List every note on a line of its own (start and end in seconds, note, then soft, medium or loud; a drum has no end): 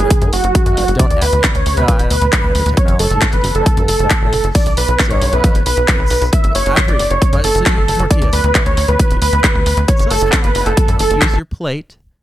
0.00 0.27 G#4 medium
0.10 kick loud
0.10 closed hi-hat medium
0.22 0.30 F#2 medium
0.22 closed hi-hat soft
0.33 0.42 F#1 loud
0.33 0.91 F#4 loud
0.33 open hi-hat medium
0.44 0.53 F#1 medium
0.44 closed hi-hat soft
0.55 kick loud
0.55 closed hi-hat medium
0.66 0.75 F#2 medium
0.66 closed hi-hat soft
0.77 0.86 F#1 medium
0.77 open hi-hat medium
0.88 0.97 F#1 medium
0.88 closed hi-hat soft
0.99 1.17 D5 loud
0.99 kick loud
0.99 closed hi-hat medium
1.10 1.19 D2 medium
1.10 closed hi-hat soft
1.22 1.31 D2 medium
1.22 1.49 B4 loud
1.22 open hi-hat loud
1.33 1.42 D2 medium
1.33 closed hi-hat soft
1.44 kick loud
1.44 clap loud
1.44 closed hi-hat medium
1.55 1.64 D2 medium
1.55 1.73 C#5 medium
1.55 closed hi-hat soft
1.66 1.75 D2 medium
1.66 open hi-hat medium
1.77 1.86 D2 medium
1.77 2.04 B4 medium
1.77 closed hi-hat soft
1.88 kick loud
1.88 closed hi-hat medium
1.99 2.08 D1 medium
1.99 closed hi-hat soft
2.10 2.19 D2 loud
2.10 2.68 B4 medium
2.10 open hi-hat loud
2.22 2.31 D2 medium
2.22 closed hi-hat soft
2.33 kick loud
2.33 clap loud
2.33 closed hi-hat medium
2.44 2.53 D2 medium
2.55 2.64 D2 medium
2.55 open hi-hat medium
2.66 2.75 D2 medium
2.66 closed hi-hat soft
2.77 2.95 C#5 loud
2.77 kick loud
2.77 closed hi-hat medium
2.88 2.97 F#1 medium
2.88 closed hi-hat soft
2.99 3.08 F#1 medium
2.99 3.26 A4 medium
2.99 open hi-hat loud
3.10 3.19 F#1 medium
3.10 closed hi-hat soft
3.22 kick loud
3.22 clap loud
3.22 closed hi-hat medium
3.33 3.42 F#1 medium
3.33 3.51 B4 medium
3.33 closed hi-hat soft
3.44 3.53 F#1 loud
3.44 open hi-hat medium
3.55 3.64 F#1 medium
3.55 3.82 A4 loud
3.55 closed hi-hat soft
3.66 kick loud
3.66 closed hi-hat medium
3.77 3.86 F#2 medium
3.77 closed hi-hat soft
3.88 3.97 F#1 loud
3.88 4.46 A4 loud
3.88 open hi-hat loud
3.99 4.08 F#1 medium
3.99 closed hi-hat soft
4.10 kick loud
4.10 clap loud
4.10 closed hi-hat medium
4.22 4.31 F#1 medium
4.33 4.42 F#1 loud
4.33 open hi-hat medium
4.44 4.53 F#1 medium
4.44 closed hi-hat soft
4.55 4.73 D5 loud
4.55 kick loud
4.55 closed hi-hat medium
4.66 4.75 B1 medium
4.66 closed hi-hat soft
4.77 4.86 B1 medium
4.77 5.04 B4 medium
4.77 open hi-hat loud
4.88 4.97 B1 medium
4.88 closed hi-hat soft
4.99 kick loud
4.99 clap loud
4.99 closed hi-hat medium
5.11 5.19 B1 medium
5.11 5.29 C#5 medium
5.11 closed hi-hat soft
5.22 5.31 B1 loud
5.22 open hi-hat loud
5.33 5.42 B1 medium
5.33 5.60 B4 medium
5.33 closed hi-hat soft
5.44 kick loud
5.44 closed hi-hat medium
5.55 5.64 F#1 medium
5.55 closed hi-hat soft
5.66 5.75 B1 loud
5.66 6.24 B4 loud
5.66 open hi-hat loud
5.77 5.86 B1 medium
5.77 closed hi-hat soft
5.88 kick loud
5.88 clap loud
5.88 closed hi-hat medium
5.99 6.08 B1 medium
6.10 6.19 B1 medium
6.10 open hi-hat medium
6.22 6.30 B1 medium
6.22 closed hi-hat soft
6.33 6.51 E5 loud
6.33 kick loud
6.33 closed hi-hat medium
6.44 6.53 F#1 medium
6.44 closed hi-hat soft
6.55 6.64 F#1 medium
6.55 6.82 C#5 loud
6.55 open hi-hat loud
6.66 6.75 F#1 medium
6.66 closed hi-hat soft
6.77 kick loud
6.77 clap loud
6.77 closed hi-hat medium
6.88 6.97 F#1 medium
6.88 7.06 D5 medium
6.88 closed hi-hat soft
6.99 7.08 F#1 loud
6.99 open hi-hat medium
7.10 7.19 F#1 medium
7.10 7.38 C#5 medium
7.10 closed hi-hat soft
7.22 kick loud
7.22 closed hi-hat medium
7.33 7.42 F#2 medium
7.33 closed hi-hat soft
7.44 7.53 F#1 loud
7.44 8.02 A4 loud
7.44 open hi-hat loud
7.55 7.64 F#1 medium
7.55 closed hi-hat soft
7.66 kick loud
7.66 clap loud
7.66 closed hi-hat medium
7.77 7.86 F#1 medium
7.88 7.97 F#1 medium
7.88 open hi-hat medium
7.99 8.08 F#1 medium
7.99 closed hi-hat soft
8.11 8.29 D5 loud
8.11 kick loud
8.11 closed hi-hat medium
8.22 8.31 D2 medium
8.22 closed hi-hat soft
8.33 8.42 D2 medium
8.33 8.60 B4 medium
8.33 open hi-hat loud
8.44 8.53 D2 medium
8.44 closed hi-hat soft
8.55 kick loud
8.55 clap loud
8.55 closed hi-hat medium
8.66 8.75 D2 medium
8.66 8.84 C#5 medium
8.66 closed hi-hat soft
8.77 8.86 D2 medium
8.77 open hi-hat medium
8.88 8.97 D2 medium
8.88 9.15 B4 medium
8.88 closed hi-hat soft
8.99 kick loud
8.99 closed hi-hat medium
9.11 9.19 D1 medium
9.11 closed hi-hat soft
9.22 9.31 D2 loud
9.22 9.79 B4 loud
9.22 open hi-hat loud
9.33 9.42 D2 medium
9.33 closed hi-hat soft
9.44 kick loud
9.44 clap loud
9.44 closed hi-hat medium
9.55 9.64 D2 medium
9.66 9.75 D2 medium
9.66 open hi-hat medium
9.77 9.86 D2 medium
9.77 closed hi-hat soft
9.88 10.06 C#5 loud
9.88 kick loud
9.88 closed hi-hat medium
9.99 10.08 F#1 medium
9.99 closed hi-hat soft
10.10 10.19 F#1 medium
10.10 10.38 A4 medium
10.10 open hi-hat medium
10.22 10.31 F#1 medium
10.22 closed hi-hat soft
10.33 kick loud
10.33 clap loud
10.33 closed hi-hat medium
10.44 10.53 F#1 medium
10.44 10.62 B4 medium
10.44 closed hi-hat soft
10.55 10.64 F#1 loud
10.55 open hi-hat medium
10.66 10.75 F#1 medium
10.66 10.93 A4 medium
10.66 closed hi-hat soft
10.77 kick loud
10.77 closed hi-hat medium
10.88 10.97 F#2 medium
10.88 closed hi-hat soft
10.99 11.08 F#1 loud
10.99 11.40 A4 loud
10.99 open hi-hat medium
11.11 11.19 F#1 medium
11.11 closed hi-hat soft
11.22 kick loud
11.22 clap loud
11.22 closed hi-hat medium
11.33 11.40 F#1 medium